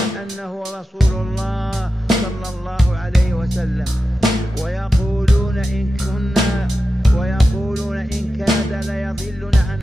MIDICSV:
0, 0, Header, 1, 3, 480
1, 0, Start_track
1, 0, Key_signature, 1, "major"
1, 0, Tempo, 710900
1, 679, Time_signature, 6, 3, 24, 8
1, 6623, End_track
2, 0, Start_track
2, 0, Title_t, "Fingered electric bass"
2, 0, Program_c, 0, 33
2, 684, Note_on_c, 0, 33, 89
2, 1138, Note_off_c, 0, 33, 0
2, 1165, Note_on_c, 0, 33, 78
2, 1391, Note_off_c, 0, 33, 0
2, 1407, Note_on_c, 0, 31, 63
2, 1861, Note_off_c, 0, 31, 0
2, 1888, Note_on_c, 0, 33, 57
2, 2113, Note_off_c, 0, 33, 0
2, 2127, Note_on_c, 0, 35, 90
2, 2580, Note_off_c, 0, 35, 0
2, 2606, Note_on_c, 0, 35, 82
2, 2832, Note_off_c, 0, 35, 0
2, 2842, Note_on_c, 0, 33, 63
2, 3297, Note_off_c, 0, 33, 0
2, 3327, Note_on_c, 0, 35, 73
2, 3552, Note_off_c, 0, 35, 0
2, 3566, Note_on_c, 0, 36, 84
2, 4018, Note_off_c, 0, 36, 0
2, 4049, Note_on_c, 0, 36, 79
2, 4271, Note_off_c, 0, 36, 0
2, 4291, Note_on_c, 0, 35, 73
2, 4737, Note_off_c, 0, 35, 0
2, 4762, Note_on_c, 0, 36, 81
2, 4985, Note_off_c, 0, 36, 0
2, 5000, Note_on_c, 0, 38, 85
2, 5449, Note_off_c, 0, 38, 0
2, 5474, Note_on_c, 0, 38, 80
2, 5699, Note_off_c, 0, 38, 0
2, 5714, Note_on_c, 0, 38, 75
2, 6168, Note_off_c, 0, 38, 0
2, 6195, Note_on_c, 0, 30, 67
2, 6422, Note_off_c, 0, 30, 0
2, 6437, Note_on_c, 0, 31, 86
2, 6623, Note_off_c, 0, 31, 0
2, 6623, End_track
3, 0, Start_track
3, 0, Title_t, "Drums"
3, 198, Note_on_c, 9, 42, 48
3, 266, Note_off_c, 9, 42, 0
3, 440, Note_on_c, 9, 42, 51
3, 508, Note_off_c, 9, 42, 0
3, 681, Note_on_c, 9, 36, 97
3, 682, Note_on_c, 9, 42, 78
3, 748, Note_off_c, 9, 36, 0
3, 750, Note_off_c, 9, 42, 0
3, 927, Note_on_c, 9, 42, 42
3, 994, Note_off_c, 9, 42, 0
3, 1166, Note_on_c, 9, 42, 53
3, 1233, Note_off_c, 9, 42, 0
3, 1413, Note_on_c, 9, 42, 67
3, 1417, Note_on_c, 9, 38, 94
3, 1481, Note_off_c, 9, 42, 0
3, 1485, Note_off_c, 9, 38, 0
3, 1650, Note_on_c, 9, 42, 44
3, 1717, Note_off_c, 9, 42, 0
3, 1885, Note_on_c, 9, 42, 55
3, 1888, Note_on_c, 9, 36, 73
3, 1952, Note_off_c, 9, 42, 0
3, 1955, Note_off_c, 9, 36, 0
3, 2125, Note_on_c, 9, 42, 75
3, 2128, Note_on_c, 9, 36, 92
3, 2193, Note_off_c, 9, 42, 0
3, 2195, Note_off_c, 9, 36, 0
3, 2370, Note_on_c, 9, 42, 46
3, 2438, Note_off_c, 9, 42, 0
3, 2609, Note_on_c, 9, 42, 57
3, 2676, Note_off_c, 9, 42, 0
3, 2854, Note_on_c, 9, 42, 67
3, 2858, Note_on_c, 9, 38, 92
3, 2922, Note_off_c, 9, 42, 0
3, 2926, Note_off_c, 9, 38, 0
3, 3085, Note_on_c, 9, 42, 48
3, 3153, Note_off_c, 9, 42, 0
3, 3322, Note_on_c, 9, 42, 51
3, 3325, Note_on_c, 9, 36, 71
3, 3390, Note_off_c, 9, 42, 0
3, 3393, Note_off_c, 9, 36, 0
3, 3565, Note_on_c, 9, 42, 74
3, 3567, Note_on_c, 9, 36, 97
3, 3633, Note_off_c, 9, 42, 0
3, 3634, Note_off_c, 9, 36, 0
3, 3805, Note_on_c, 9, 42, 44
3, 3872, Note_off_c, 9, 42, 0
3, 4043, Note_on_c, 9, 42, 60
3, 4110, Note_off_c, 9, 42, 0
3, 4293, Note_on_c, 9, 42, 63
3, 4297, Note_on_c, 9, 38, 98
3, 4360, Note_off_c, 9, 42, 0
3, 4364, Note_off_c, 9, 38, 0
3, 4520, Note_on_c, 9, 42, 51
3, 4588, Note_off_c, 9, 42, 0
3, 4758, Note_on_c, 9, 42, 55
3, 4761, Note_on_c, 9, 36, 73
3, 4826, Note_off_c, 9, 42, 0
3, 4829, Note_off_c, 9, 36, 0
3, 4997, Note_on_c, 9, 42, 75
3, 4999, Note_on_c, 9, 36, 98
3, 5064, Note_off_c, 9, 42, 0
3, 5067, Note_off_c, 9, 36, 0
3, 5240, Note_on_c, 9, 42, 44
3, 5308, Note_off_c, 9, 42, 0
3, 5481, Note_on_c, 9, 42, 57
3, 5548, Note_off_c, 9, 42, 0
3, 5720, Note_on_c, 9, 42, 74
3, 5724, Note_on_c, 9, 38, 91
3, 5788, Note_off_c, 9, 42, 0
3, 5792, Note_off_c, 9, 38, 0
3, 5956, Note_on_c, 9, 42, 45
3, 6023, Note_off_c, 9, 42, 0
3, 6197, Note_on_c, 9, 42, 55
3, 6264, Note_off_c, 9, 42, 0
3, 6437, Note_on_c, 9, 36, 94
3, 6437, Note_on_c, 9, 42, 77
3, 6504, Note_off_c, 9, 36, 0
3, 6505, Note_off_c, 9, 42, 0
3, 6623, End_track
0, 0, End_of_file